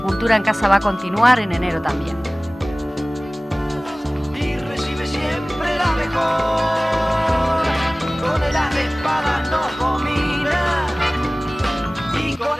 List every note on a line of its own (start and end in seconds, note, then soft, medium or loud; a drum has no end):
0.00 0.11 D6 medium
0.08 0.37 A1 medium
0.08 0.63 A2 medium
0.08 0.63 E3 medium
0.08 0.63 G#3 medium
0.08 0.62 C#4 medium
0.08 0.61 E4 medium
0.08 0.47 F#6 loud
0.08 kick loud
0.08 closed hi-hat medium
0.08 shaker medium
0.27 shaker medium
0.45 0.83 E6 medium
0.45 closed hi-hat soft
0.45 shaker soft
0.62 0.91 A1 loud
0.62 1.52 G#3 soft
0.62 1.52 C#4 medium
0.62 1.52 E4 medium
0.62 cross-stick medium
0.62 shaker medium
0.81 1.86 C#6 medium
0.81 closed hi-hat medium
0.81 shaker medium
0.99 shaker medium
1.16 1.54 A1 medium
1.16 cross-stick loud
1.16 closed hi-hat soft
1.16 shaker soft
1.35 shaker soft
1.52 1.81 E2 loud
1.52 1.87 E3 medium
1.52 1.88 G#3 medium
1.52 1.88 C#4 medium
1.52 1.89 E4 medium
1.52 kick medium
1.52 closed hi-hat medium
1.52 shaker medium
1.70 shaker soft
1.88 2.25 C#2 medium
1.88 2.23 E3 medium
1.88 2.24 G#3 medium
1.88 2.25 C#4 medium
1.88 2.26 E4 medium
1.88 cross-stick medium
1.88 closed hi-hat medium
1.88 shaker medium
2.07 shaker medium
2.24 2.53 E2 medium
2.24 2.61 E3 medium
2.24 2.61 G#3 medium
2.24 2.62 C#4 medium
2.24 2.62 E4 medium
2.24 cross-stick medium
2.24 closed hi-hat medium
2.24 shaker medium
2.43 shaker soft
2.61 2.90 D2 medium
2.61 2.95 D3 medium
2.61 2.96 A3 medium
2.61 2.97 D4 medium
2.61 2.97 F#4 medium
2.61 kick loud
2.61 cross-stick medium
2.61 closed hi-hat soft
2.61 shaker soft
2.79 shaker soft
2.97 3.26 D2 medium
2.97 3.51 D3 medium
2.97 3.51 A3 medium
2.97 3.51 D4 loud
2.97 3.50 F#4 medium
2.97 closed hi-hat medium
2.97 shaker medium
3.15 shaker medium
3.33 closed hi-hat soft
3.33 shaker soft
3.51 3.80 D2 loud
3.51 4.41 A3 soft
3.51 4.41 D4 medium
3.51 4.41 F#4 medium
3.51 kick loud
3.51 cross-stick medium
3.51 shaker medium
3.70 closed hi-hat medium
3.70 shaker medium
3.88 shaker medium
4.05 4.34 D2 loud
4.05 closed hi-hat soft
4.05 shaker soft
4.24 shaker soft
4.40 4.70 A1 medium
4.40 4.75 D3 medium
4.40 4.76 A3 medium
4.40 4.77 D4 medium
4.40 4.77 F#4 medium
4.40 kick medium
4.40 closed hi-hat medium
4.40 shaker medium
4.59 shaker soft
4.76 5.34 D2 medium
4.76 5.11 D3 medium
4.76 5.12 A3 medium
4.76 5.13 D4 medium
4.76 5.13 F#4 medium
4.76 5.52 E6 medium
4.76 cross-stick medium
4.76 closed hi-hat medium
4.76 shaker medium
4.96 shaker soft
5.12 5.47 D3 medium
5.12 5.48 A3 medium
5.12 5.49 D4 medium
5.12 5.50 F#4 medium
5.12 cross-stick loud
5.12 closed hi-hat medium
5.12 shaker medium
5.31 shaker soft
5.49 5.78 G#1 medium
5.49 5.85 D3 soft
5.49 5.85 A3 medium
5.49 5.86 D4 medium
5.49 5.86 F#4 medium
5.49 5.80 D6 medium
5.49 cross-stick medium
5.49 closed hi-hat soft
5.49 shaker soft
5.67 shaker soft
5.79 5.86 F6 medium
5.85 6.14 A1 loud
5.85 6.39 A2 medium
5.85 6.39 E3 medium
5.85 6.39 G#3 medium
5.85 6.39 C#4 medium
5.85 6.38 E4 medium
5.85 6.23 F#6 medium
5.85 kick loud
5.85 closed hi-hat medium
5.85 shaker medium
6.03 shaker medium
6.21 6.38 E6 medium
6.21 closed hi-hat soft
6.21 shaker soft
6.38 6.68 A1 loud
6.38 7.28 G#3 soft
6.38 7.28 C#4 medium
6.38 7.29 E4 medium
6.38 cross-stick medium
6.38 shaker medium
6.57 7.62 G#6 medium
6.57 closed hi-hat medium
6.57 shaker medium
6.75 shaker medium
6.92 7.21 A1 loud
6.92 cross-stick loud
6.92 closed hi-hat soft
6.92 shaker soft
7.11 shaker soft
7.28 7.57 E2 loud
7.28 7.63 E3 medium
7.28 7.64 G#3 medium
7.28 7.65 C#4 medium
7.28 7.66 E4 medium
7.28 kick medium
7.28 closed hi-hat medium
7.28 shaker medium
7.46 shaker soft
7.64 7.93 C#2 loud
7.64 7.99 E3 medium
7.64 8.00 G#3 medium
7.64 8.01 C#4 medium
7.64 8.02 E4 medium
7.64 cross-stick medium
7.64 closed hi-hat medium
7.64 shaker medium
7.83 shaker medium
8.00 8.29 E2 loud
8.00 8.36 E3 medium
8.00 8.37 G#3 medium
8.00 8.37 C#4 medium
8.00 8.38 E4 medium
8.00 8.23 E6 loud
8.00 cross-stick medium
8.00 closed hi-hat medium
8.00 shaker medium
8.18 shaker soft
8.27 8.50 F#6 medium
8.35 8.65 D2 medium
8.35 8.71 D3 medium
8.35 8.72 A3 medium
8.35 8.72 D4 medium
8.35 8.73 F#4 medium
8.35 kick loud
8.35 cross-stick medium
8.35 closed hi-hat soft
8.35 shaker soft
8.52 8.75 B6 loud
8.52 shaker soft
8.72 9.01 D2 loud
8.72 9.26 D3 medium
8.72 9.27 A3 medium
8.72 9.26 D4 medium
8.72 9.25 F#4 medium
8.72 8.99 A6 loud
8.72 closed hi-hat medium
8.72 shaker medium
8.90 shaker medium
8.98 9.22 F#6 medium
9.08 closed hi-hat soft
9.08 shaker soft
9.24 9.55 D2 loud
9.24 10.16 D4 medium
9.24 10.16 F#4 medium
9.24 9.44 E6 medium
9.24 cross-stick medium
9.24 shaker medium
9.28 10.16 A3 soft
9.45 9.70 F#6 medium
9.45 closed hi-hat medium
9.45 shaker medium
9.62 shaker medium
9.71 9.92 E6 medium
9.80 10.09 D2 medium
9.80 closed hi-hat medium
9.80 shaker soft
9.95 10.05 D6 medium
9.95 shaker soft
10.15 10.45 A1 loud
10.15 10.50 D3 medium
10.15 10.52 A3 medium
10.15 10.52 D4 medium
10.15 10.53 F#4 medium
10.15 10.66 F#6 loud
10.15 kick medium
10.15 closed hi-hat medium
10.15 shaker medium
10.33 shaker medium
10.51 11.25 D2 medium
10.51 10.86 D3 medium
10.51 10.87 A3 medium
10.51 10.88 D4 medium
10.51 10.88 F#4 medium
10.51 cross-stick medium
10.51 closed hi-hat medium
10.51 shaker medium
10.67 11.15 E6 medium
10.67 shaker medium
10.87 11.22 D3 medium
10.87 11.23 A3 medium
10.87 11.24 D4 medium
10.87 11.24 F#4 medium
10.87 cross-stick loud
10.87 closed hi-hat medium
10.87 shaker medium
11.06 shaker soft
11.14 11.57 D6 medium
11.23 11.52 G#1 medium
11.23 11.59 D3 medium
11.23 11.60 A3 medium
11.23 11.60 D4 medium
11.23 11.61 F#4 medium
11.23 cross-stick medium
11.23 closed hi-hat soft
11.23 shaker soft
11.41 shaker soft
11.59 11.88 A1 loud
11.59 12.13 A2 medium
11.59 12.14 E3 medium
11.59 12.14 G#3 medium
11.59 12.13 C#4 medium
11.59 12.12 E4 medium
11.59 11.73 E6 medium
11.59 kick loud
11.59 closed hi-hat medium
11.59 shaker medium
11.77 shaker medium
11.86 12.09 C#6 medium
11.95 closed hi-hat soft
11.95 shaker soft
12.09 12.36 A1 loud
12.09 12.36 E6 loud
12.09 shaker medium
12.13 12.36 G#3 soft
12.13 12.36 C#4 soft
12.13 12.36 E4 medium
12.13 cross-stick medium
12.32 closed hi-hat medium
12.32 shaker medium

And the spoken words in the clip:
Cultura en Casa va a continuar en enero también. y recibe siempre la mejor. Con el as de espadas nos domina y con